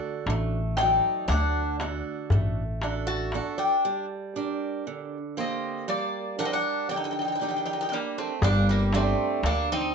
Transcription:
Already playing: D3 D4 F#4 A4
0.26 A1 A3, darbuka tek
0.77 F#3 D#4 A4 G5, darbuka tek
0.81 D5
1.28 D2 D4 F#5, darbuka tek
1.32 D3
1.80 D4 F#4 A4, darbuka tek
2.30 A1 A3, darbuka dum
2.82 D4 F#4 A4, darbuka tek
3.07 F#4 A5, darbuka tek
3.32 D4 F#4 A4, darbuka tek
3.58 D4 G5, darbuka tek
3.85 G3
4.36 D4 G4 A#4
4.87 D3
5.37 A#3 C4 G4 A#4 D#5
5.88 G3 A#3 D5
6.38 D4 G4 A#4 F#5
6.45 C4 D#5
6.53 D4 F#5
6.89 D3 D4 G5
6.96 D#4 G5
7.04 D#4 G5
7.11 D#4 G5
7.19 D#4 G5
7.25 D#4 G5
7.32 D#4 G5
7.40 D4 D#4 G4 A#4 G5
7.49 D#4 G5
7.56 D#4 G5
7.66 D#4 G5
7.73 D#4 G5
7.81 D#4 G5
7.89 D4 D#4 G4 G5
7.93 G3 A#3 A#4
8.18 A3 C4
8.42 G1 G3 A#3 D4, darbuka dum
8.68 G3 A#3, darbuka tek
8.93 A3 C4 D4 G4 D5, darbuka tek
9.43 D2 D3 A#3 D4, darbuka tek
9.69 C4 D#4, darbuka tek

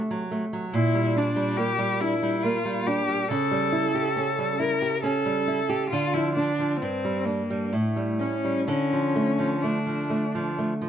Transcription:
Already playing: C3 A3
0.11 F#3
0.31 A3
0.53 F#3
0.73 A#2 E4
0.95 G3
1.16 D4
1.36 G3
1.57 A#3 G4
1.79 G3
2.01 D4 E4
2.23 G3
2.43 A#3 F4
2.65 G3
2.87 D4 G4
3.08 G3
3.29 C#3 A4
3.51 G3
3.72 E4
3.95 G4
4.16 C#4
4.38 G3
4.59 E4 A#4
4.82 G4
5.03 C#4 A4
5.25 G3
5.48 E4
5.69 G4
5.90 D3 F4
6.14 F3 E4
6.36 D4
6.59 F3
6.80 G2 C4
7.05 G3
7.25 A#3 D4
7.50 G3
7.72 A2 A3
7.96 G3
8.19 C#4
8.45 G3
8.68 D3 C#4
8.92 F3
9.16 A3
9.39 F3
9.62 A3 D4
9.86 F3
10.10 A3
10.35 F3
10.58 A3
10.81 F3

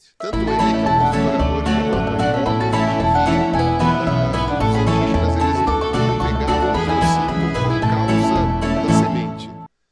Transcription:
0.20 E5
0.32 A1 A2 E4 B5
0.47 A3 F#4 A5
0.59 E3 A3 C#4 E4 C#5 A5 B5
0.74 A3
0.86 E1 E2 E4 A5
1.00 A3 D4 F#5
1.12 E3 A3 C#4 E4 A4 C#5 E5 A5
1.27 C#4 E4
1.39 D2 D3 A3 D5
1.65 D3 A3 D4 F#4 C#5 D5 F#5
1.81 A3
1.93 A1 F#2 A3 F#4 D5
2.07 A3
2.19 B2 A3 D4 F#4 D5 F#5
2.34 A3 C#4 E5
2.46 A1 A2 A3 E4 B5
2.60 C#4 F#4 A5
2.72 E3 A3 C#4 E4 C#5 A5 B5
2.88 A3
2.99 E1 E2 E4 A5
3.14 A3 D4 F#5
3.26 E3 A3 C#4 E4 C#5 E5 A5
3.41 A3 C#4 E4
3.53 E1 E2 A3 E4 G#5
3.59 B3
3.68 E4
3.79 E3 G#3 B3 E4 B4 F#5 G#5
3.94 B3 E4
4.07 B1 F#2 B3 E4 E5
4.21 B3
4.33 G#2 B3 E4 B4 E5 G#5
4.48 B3 D4 F#5
4.60 A1 A2 A3 A4 C#6
4.75 C#4 G#4 B5
4.86 E3 A3 C#4 E4 A4 C#5 A5 C#6
5.01 C#4 E4
5.14 E2 B2 A3 E4 A5
5.28 E4
5.40 C#3 A3 E4 A4 C#5 A5
5.55 E4 F#4 A5
5.67 D2 D3 F#4 A4 D6
5.81 A3 A4 C#6
5.93 B1 D3 A3 D4 F#4 A4 D5 F#5 D6
6.09 A3 D4 F#4
6.20 C#2 A2 F#4 A4 C#6
6.35 A3
6.47 D2 D3 A3 D4 F#4 A4 D5 F#5
6.62 D4 F#4 F#5
6.74 E2 B3 G#4 B5
6.89 E4 G#5
7.01 D2 E3 G#3 B3 E4 B4 G#5
7.16 B3
7.28 C#2 F#2 E4 G#4 B5
7.43 B3
7.54 B1 G#2 B3 E4 B4 G#5
7.70 B3 E4 G#5
7.82 A1 A2 A3 E4 A5
7.96 C#4
8.08 E3 A3 C#4 E4 C#5 A5
8.22 A3 C#4 E4
8.35 E1 E2 E4
8.50 A3
8.61 E3 A3 C#4 E4 C#5 A5
8.76 A3 C#4 E4
8.88 A1 A2 E3 A3 C#4 E4 C#5 A5
8.93 E4 A4

